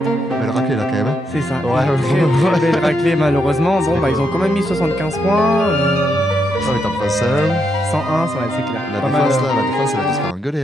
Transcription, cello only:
Already playing: C#3
0.30 C3
0.80 C3
1.30 F2
1.67 G2
1.79 G#2
2.03 C3
2.28 A#2
2.76 F2
3.23 E2
3.71 E2
4.20 F2
4.67 C2
5.13 F2
5.60 F2
6.08 G2
6.54 D2
7.01 G#2
7.50 G2
7.99 C3
9.00 C3
9.49 C3
9.97 D3

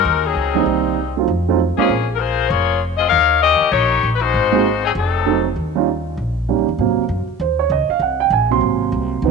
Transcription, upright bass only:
0.05 D#2
0.35 C#2
0.66 C2
1.28 F2
1.78 muted upright bass stroke
1.89 A#1
2.50 F1
3.12 D#2
3.61 muted upright bass stroke
3.72 A#1
4.03 A#1
4.34 G#1
4.95 F1
5.56 D#2
6.17 A#1
6.59 C#2
6.69 D#2
6.78 G#2
6.98 muted upright bass stroke
7.09 F#2
7.27 muted upright bass stroke
7.40 D#2
7.70 C#2
7.89 muted upright bass stroke
7.99 C2
8.30 A#1
8.61 G#1
8.92 C2
9.22 C#2

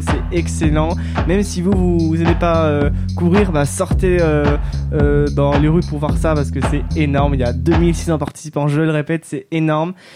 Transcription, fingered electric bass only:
Already playing: E2
0.37 E2
0.63 E2
1.72 F#2
2.54 F#2
2.81 F#2
3.91 C#2
4.73 C#2
5.00 C#2
6.09 E2
6.91 E2
7.18 E2

